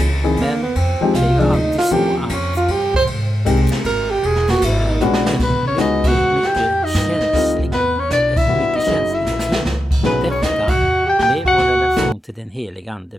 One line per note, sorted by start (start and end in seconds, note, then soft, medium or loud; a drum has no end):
0.00 0.36 C#2 loud
0.24 0.36 E3 medium
0.24 0.36 A#3 medium
0.24 0.36 C4 medium
0.24 0.36 D#4 medium
0.24 0.36 G#4 medium
0.24 ride soft
0.36 0.75 D#2 medium
0.36 0.62 A#3 medium
0.36 kick soft
0.36 ride medium
0.62 0.78 B3 medium
0.75 1.00 F2 medium
0.75 1.17 C4 medium
0.75 kick soft
0.75 ride medium
1.01 1.13 F3 medium
1.01 1.13 G#3 medium
1.01 1.14 C4 medium
1.01 1.14 D#4 medium
1.01 1.14 G4 medium
1.01 muted upright bass stroke soft
1.14 1.52 C2 medium
1.14 1.41 F4 medium
1.14 kick soft
1.14 hi-hat pedal medium
1.14 ride medium
1.39 1.52 F3 medium
1.39 1.52 G#3 medium
1.39 1.52 C4 medium
1.39 1.55 D4 medium
1.39 1.52 D#4 medium
1.39 1.52 G#4 medium
1.39 ride medium
1.52 1.77 D2 medium
1.52 1.78 D#4 medium
1.52 kick soft
1.52 ride medium
1.78 1.94 F4 loud
1.78 muted upright bass stroke soft
1.78 snare medium
1.91 2.29 D#2 medium
1.91 3.00 F3 medium
1.91 3.00 A#3 medium
1.91 3.00 C4 medium
1.91 3.00 C#4 medium
1.91 2.18 G4 loud
1.91 3.00 G4 medium
1.91 kick soft
1.91 ride medium
2.18 2.34 A#3 medium
2.29 2.68 F2 loud
2.29 2.56 C#4 medium
2.29 kick soft
2.29 hi-hat pedal medium
2.29 ride medium
2.57 2.73 F4 loud
2.68 3.06 G2 medium
2.68 2.95 G4 loud
2.68 kick soft
2.68 ride medium
2.94 3.03 C5 loud
2.94 kick medium
3.07 3.45 G#2 medium
3.07 kick soft
3.07 ride medium
3.45 3.70 C2 loud
3.45 4.05 G#3 medium
3.45 4.05 A#3 medium
3.45 4.05 C4 medium
3.45 4.06 D#4 medium
3.45 4.05 G4 medium
3.45 kick soft
3.45 hi-hat pedal medium
3.45 ride medium
3.72 snare medium
3.72 ride medium
3.84 4.22 G#1 medium
3.84 4.12 A#4 loud
3.84 kick soft
3.84 ride medium
4.11 4.28 G4 loud
4.23 4.61 E1 medium
4.23 4.52 G#4 loud
4.23 kick soft
4.23 ride medium
4.36 snare soft
4.48 4.66 F#4 loud
4.48 snare soft
4.48 ride medium
4.62 5.00 G#1 loud
4.62 4.91 E4 medium
4.62 kick soft
4.62 hi-hat pedal medium
4.62 ride medium
4.89 5.06 D#4 medium
5.00 5.39 A#1 medium
5.00 5.40 G#3 medium
5.00 5.40 B3 medium
5.00 5.40 C#4 medium
5.00 5.40 D4 medium
5.00 5.40 F#4 medium
5.00 hi-hat pedal medium
5.05 5.35 D4 medium
5.13 snare medium
5.26 snare medium
5.39 5.77 B1 medium
5.39 5.65 B3 medium
5.39 5.65 B4 medium
5.39 brush sweep soft
5.39 kick medium
5.39 snare soft
5.39 crash medium
5.67 5.78 C#4 medium
5.67 5.78 C#5 medium
5.77 6.16 C#2 medium
5.77 6.37 G#3 medium
5.77 6.37 B3 medium
5.77 6.37 C#4 medium
5.77 6.37 D#4 medium
5.77 6.07 D#4 medium
5.77 6.38 F#4 medium
5.77 6.09 D#5 medium
5.77 kick soft
5.77 snare medium
5.77 hi-hat pedal medium
6.04 6.46 F#4 medium
6.04 6.48 F#5 medium
6.04 kick medium
6.04 crash medium
6.17 6.55 D#2 medium
6.43 6.85 G4 loud
6.43 6.86 G5 loud
6.43 snare medium
6.56 6.93 F2 medium
6.56 brush sweep soft
6.56 kick soft
6.56 snare soft
6.83 7.60 D#4 medium
6.83 7.60 D#5 medium
6.94 7.18 G2 medium
6.94 kick soft
6.94 snare medium
6.94 hi-hat pedal medium
7.20 muted upright bass stroke soft
7.20 snare soft
7.33 7.70 D2 medium
7.33 7.72 G3 medium
7.33 7.72 A3 medium
7.33 7.72 C4 medium
7.33 7.73 D#4 medium
7.33 7.73 F4 medium
7.33 kick soft
7.33 snare soft
7.59 kick medium
7.72 8.09 E2 medium
7.72 8.00 B3 medium
7.72 8.01 B4 medium
7.72 brush sweep medium
7.72 kick soft
7.72 snare soft
7.98 8.10 C#4 medium
7.98 8.11 C#5 medium
8.10 8.48 B1 medium
8.10 8.39 D4 medium
8.10 8.39 D5 medium
8.10 kick soft
8.10 snare medium
8.10 hi-hat pedal medium
8.36 8.76 E4 medium
8.36 8.77 E5 loud
8.36 kick medium
8.36 crash medium
8.48 8.86 G1 medium
8.48 8.87 G3 medium
8.48 8.87 B3 medium
8.48 8.87 D4 medium
8.48 8.86 E4 medium
8.48 8.87 F#4 medium
8.74 9.14 D#4 medium
8.74 9.16 D#5 medium
8.87 9.24 F#1 medium
8.87 9.95 F#3 medium
8.87 9.95 A#3 medium
8.87 9.95 C#4 medium
8.87 9.95 E4 medium
8.87 9.96 G#4 medium
8.87 brush sweep soft
8.87 kick soft
8.87 snare soft
9.13 9.59 E4 medium
9.13 9.60 E5 medium
9.25 9.63 A#1 medium
9.25 snare soft
9.25 hi-hat pedal medium
9.39 snare medium
9.52 snare medium
9.65 10.02 C#2 medium
9.65 snare medium
9.91 kick medium
9.91 crash medium
10.03 10.41 B1 medium
10.03 10.62 F#3 medium
10.03 10.27 B3 medium
10.03 10.62 B3 medium
10.03 10.63 C#4 medium
10.03 10.63 D#4 medium
10.03 10.63 G#4 medium
10.03 10.29 B4 medium
10.03 brush sweep soft
10.03 snare soft
10.29 10.44 C#4 medium
10.29 10.44 C#5 medium
10.42 10.79 D#2 medium
10.42 10.69 D#4 medium
10.42 10.71 D#5 medium
10.42 kick soft
10.42 snare medium
10.42 hi-hat pedal medium
10.68 11.06 F#4 medium
10.68 11.07 F#5 loud
10.68 kick medium
10.68 crash medium
10.81 11.18 E2 medium
11.06 11.18 G4 medium
11.06 11.20 G5 medium
11.19 11.56 F#2 medium
11.19 11.30 G4 medium
11.19 11.33 G5 medium
11.19 brush sweep soft
11.19 kick soft
11.19 snare soft
11.45 12.12 F#4 medium
11.45 12.12 F#5 loud
11.45 kick medium
11.58 11.95 D2 medium
11.58 kick soft
11.58 snare soft
11.96 12.12 C2 medium
11.96 12.12 F#3 medium
11.96 12.12 A#3 medium
11.96 12.12 D4 medium
11.96 12.12 E4 medium
11.96 12.12 A4 medium
11.96 kick soft
11.96 snare medium
11.96 hi-hat pedal medium